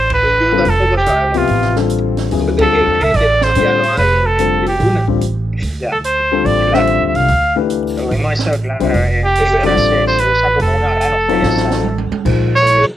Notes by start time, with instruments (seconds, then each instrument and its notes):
Already playing: upright bass A1, trumpet C5
0.10 kick, ride
0.14 trumpet B4
0.52 upright piano D3 G3 C4 F4 A4
0.65 upright bass F1, open hi-hat
0.69 trumpet A4
0.97 trumpet G4
1.06 upright bass C#2, closed hi-hat
1.34 upright piano C3 F3 B3 G4 E5, trumpet F4, open hi-hat
1.47 upright bass A1, open hi-hat
1.62 snare
1.76 upright piano D3 G3 C4 F4 A4, snare
1.90 closed hi-hat
2.17 snare, open hi-hat
2.31 upright bass D2, upright piano C#3 F#3 B3 E4 G#4, open hi-hat
2.59 upright piano D3 G3 C4 F4 A4, trumpet A4, kick, ride
2.86 upright bass E2
3.00 upright bass C#2, trumpet E5, open hi-hat
3.14 upright bass A1, trumpet D5, open hi-hat
3.41 trumpet C5, snare
3.55 upright bass A2, upright piano D3 G3 C4 F4 C5, closed hi-hat
3.83 open hi-hat
3.97 upright bass F1, trumpet B4, open hi-hat
4.26 trumpet A4
4.39 upright piano D3 G3 C4 F4 A4, closed hi-hat
4.66 trumpet G4, open hi-hat
4.80 upright bass A1, open hi-hat
5.08 upright piano D3 G3 C4 F4 G4, kick
5.21 closed hi-hat
5.62 upright bass D2, open hi-hat
5.92 trumpet A4
6.04 trumpet C5, closed hi-hat
6.32 upright piano D3 G3 C4 F4 A4
6.45 upright bass A1, trumpet D5, open hi-hat
6.73 upright piano D3 G3 C4 F4 C5, trumpet E5, snare
6.87 closed hi-hat
7.00 upright bass D2
7.06 trumpet E5
7.14 upright bass C2, trumpet F5, open hi-hat
7.28 upright bass D2, open hi-hat
7.56 upright piano E3 A3 D4 G4 B4
7.70 closed hi-hat
7.97 open hi-hat
8.11 upright bass A1, open hi-hat
8.39 snare
8.53 closed hi-hat
8.79 upright bass C#2, upright piano D3 G3 C4 F4 C5, open hi-hat
8.94 upright bass F1, open hi-hat
9.24 trumpet G4
9.35 closed hi-hat
9.63 upright piano D3 G3 C4 F4 A4, trumpet D5, open hi-hat
9.77 upright bass A1, open hi-hat
10.07 trumpet C5
10.18 trumpet B4, closed hi-hat
10.60 upright bass F1, trumpet A4, open hi-hat
11.01 closed hi-hat
11.28 upright piano F#3 C4 D#4 F4 A4, open hi-hat
11.42 upright bass A1, snare
11.57 snare
11.71 snare
11.84 high tom
11.98 high tom
12.12 muted upright bass stroke, high tom
12.25 upright bass A#1, upright piano F3 A#3 D#4 G#4 C5, kick, crash
12.55 trumpet C#5
12.67 closed hi-hat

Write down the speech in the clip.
tú y yo tampoco sabemos de qué, qué tertuliano hay en, en tribuna. Ya, claro. Lo mismo eso, claro, en tribuna es- se, se usa como una gran ofensa, ¿no? En